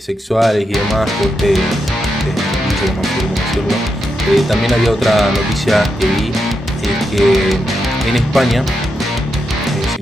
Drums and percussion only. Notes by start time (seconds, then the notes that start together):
0.42 snare
0.74 kick, crash
0.91 kick
1.07 snare, crash
1.23 kick
1.39 kick, crash
1.55 kick
1.71 snare, crash
1.88 kick
2.04 kick, crash
2.21 kick
2.37 snare, crash
2.54 kick
2.70 kick, crash
2.87 kick
3.04 snare, crash
3.20 kick
3.37 kick, crash
3.53 kick
3.70 snare, crash
3.87 kick
4.04 kick, crash
4.20 kick
4.37 snare, crash
4.53 kick
4.69 kick, crash
4.86 kick
5.02 snare, crash
5.19 kick
5.36 kick, crash
5.52 kick
5.68 snare, crash
5.85 kick
6.02 kick, crash
6.19 kick
6.35 snare, crash
6.51 kick
6.67 kick, crash
6.85 kick
7.01 snare, crash
7.18 kick
7.35 kick, crash
7.51 kick
7.68 snare, crash
7.85 kick
8.01 kick, crash
8.18 kick
8.35 snare, crash
8.51 kick
8.68 kick, crash
8.84 kick
9.00 snare, crash
9.17 kick
9.33 kick, crash
9.51 kick
9.67 snare, crash
9.84 kick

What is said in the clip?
sexuales y demás, todo este, este mundillo, no sé cómo decirlo. Eh, también había otra noticia que vi, es que en España, eh, si